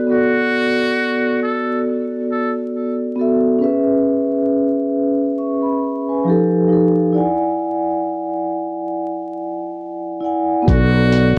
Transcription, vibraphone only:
Already playing: B3 F#4 A4 D5
0.07 B3 F#4 A4
0.12 D5
3.16 B3 F#4 A4
3.21 E5
3.59 C#4 G#4 B4
3.64 E5
5.39 E5 C#6
5.62 B5
6.09 B4 G#5
6.24 F3 D#4 G4
6.29 A4
6.67 F3 D#4 G4
6.73 A4
7.12 E4 D5 F#5
7.18 G#5
10.21 E4 D5 F#5
10.26 G#5
10.62 B3 F#4 A4
10.68 D5
11.11 B3 F#4 A4
11.17 D5

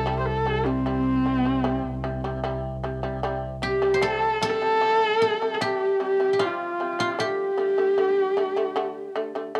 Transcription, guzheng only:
3.63 G4
3.94 C5
4.02 A4
4.43 A4
5.22 A4
5.61 G4
6.33 G4
6.39 F4
7.00 F4
7.20 G4

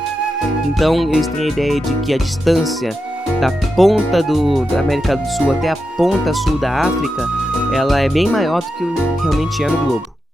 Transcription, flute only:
Already playing: G#5
2.92 F#5
3.49 D#5
3.64 F5
4.21 G#5
4.35 F#5
4.92 A#5
5.06 F5
5.63 G#5
5.77 A#5
6.34 B5
6.49 C#6
7.05 D#6
8.62 A#5
9.19 D#6
9.32 C#6
9.89 A#5

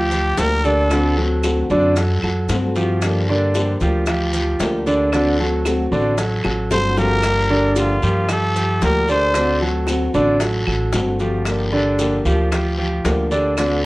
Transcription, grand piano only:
0.12 F3 F4 G4
0.65 D3 D4 D5
0.91 D3 D4 D5
1.17 F#3 F#4 A4
1.71 D3 D4 D5
1.97 F#3 F#4 A4
2.23 F#3 F#4 A4
2.76 F3 F4 G4
3.29 D3 D4 D5
3.82 F3 F4 G4
4.08 F3 F4 G4
4.34 F3 F4 G4
4.87 D3 D4 D5
5.13 D3 D4 D5
5.40 F#3 F#4 A4
5.92 D3 D4 D5
6.18 F#3 F#4 A4
6.45 F#3 F#4 A4
6.98 F3 F4 G4
7.50 D3 D4 D5
8.03 F3 F4 G4
8.30 F3 F4 G4
8.56 F3 F4 G4
9.09 D3 D4 D5
9.35 D3 D4 D5
9.61 F#3 F#4 A4
10.15 D3 D4 D5
10.41 F#3 F#4 A4
10.67 F#3 F#4 A4
11.20 F3 F4 G4
11.73 D3 D4 D5
12.26 F3 F4 G4
12.52 F3 F4 G4
12.78 F3 F4 G4
13.31 D3 D4 D5
13.58 D3 D4 D5

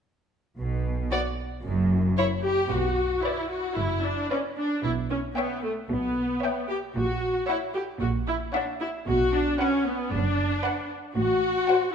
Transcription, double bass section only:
0.58 B1
1.64 F#1
2.71 B1
3.78 F#1
4.84 B1
5.90 B1
6.96 A#1
8.01 A#1
9.07 B1
10.12 F#1
11.16 A1

